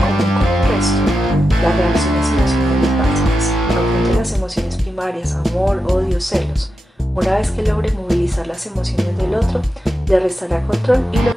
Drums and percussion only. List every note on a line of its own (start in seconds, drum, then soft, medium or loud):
0.09 snare soft
0.19 snare loud
0.19 open hi-hat medium
0.40 kick loud
0.40 open hi-hat soft
0.63 kick loud
0.63 open hi-hat medium
0.85 open hi-hat medium
1.06 snare loud
1.06 open hi-hat medium
1.29 open hi-hat medium
1.50 kick loud
1.50 open hi-hat medium
1.72 open hi-hat medium
1.94 snare loud
1.94 open hi-hat medium
2.16 open hi-hat medium
2.38 kick medium
2.38 open hi-hat medium
2.61 open hi-hat medium
2.82 snare loud
2.82 open hi-hat medium
3.04 kick loud
3.04 open hi-hat soft
3.26 kick loud
3.26 open hi-hat medium
3.48 open hi-hat medium
3.70 snare loud
3.70 open hi-hat medium
3.92 open hi-hat soft
4.13 kick medium
4.13 closed hi-hat medium
4.35 kick medium
4.35 closed hi-hat medium
4.57 snare loud
4.57 closed hi-hat medium
4.79 kick medium
4.79 snare soft
4.79 closed hi-hat medium
5.01 closed hi-hat medium
5.23 closed hi-hat medium
5.45 snare loud
5.45 closed hi-hat medium
5.67 kick medium
5.67 closed hi-hat medium
5.89 kick loud
5.89 closed hi-hat medium
6.11 kick medium
6.11 closed hi-hat medium
6.34 snare loud
6.34 closed hi-hat medium
6.56 kick medium
6.56 closed hi-hat medium
6.78 closed hi-hat medium
7.00 closed hi-hat medium
7.21 snare loud
7.21 closed hi-hat medium
7.43 kick medium
7.43 closed hi-hat medium
7.65 kick loud
7.65 closed hi-hat medium
7.88 kick medium
7.88 closed hi-hat medium
8.10 snare loud
8.10 closed hi-hat medium
8.32 kick medium
8.32 closed hi-hat medium
8.54 closed hi-hat medium
8.76 closed hi-hat medium
8.98 snare loud
8.98 closed hi-hat medium
9.20 kick medium
9.20 closed hi-hat medium
9.42 kick loud
9.42 closed hi-hat medium
9.64 kick medium
9.64 closed hi-hat medium
9.86 snare loud
9.86 closed hi-hat medium
10.07 kick medium
10.07 closed hi-hat medium
10.29 closed hi-hat medium
10.51 closed hi-hat soft
10.72 snare loud
10.72 closed hi-hat medium
10.94 kick medium
10.94 closed hi-hat medium
11.16 kick medium
11.16 closed hi-hat medium
11.16 shaker medium